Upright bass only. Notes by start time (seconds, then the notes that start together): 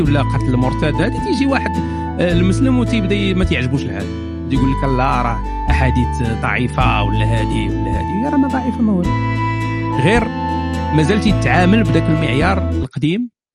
0.04 A1
1.18 E2
2.31 A1
3.42 E2
4.55 G1
5.68 D2
6.80 A1
7.92 E2
9.05 A1
10.15 E2
11.28 A1
12.41 E2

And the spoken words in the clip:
ولا قتل المرتد هادي تيجي واحد آه، المسلم وتيبدأ ما تيعجبوش الحال. بدا يقول لك لا راه أحاديث ضعيفة ولا هادي ولا هادي يا راه ما ضعيفة ما والو. غير مازال تيتعامل بداك المعيار القديم